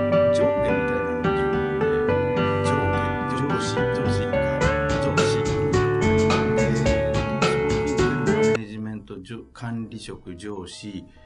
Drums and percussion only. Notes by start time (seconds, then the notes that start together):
4.61 kick, shaker
4.89 kick, shaker
5.18 cross-stick, shaker
5.45 kick, shaker
5.73 kick, shaker
6.02 shaker
6.18 cross-stick, shaker
6.30 cross-stick, shaker
6.58 shaker
6.76 shaker
6.86 kick, shaker
7.14 kick, shaker
7.42 cross-stick, shaker
7.70 kick, shaker
7.87 shaker
7.98 kick, shaker
8.27 shaker
8.43 shaker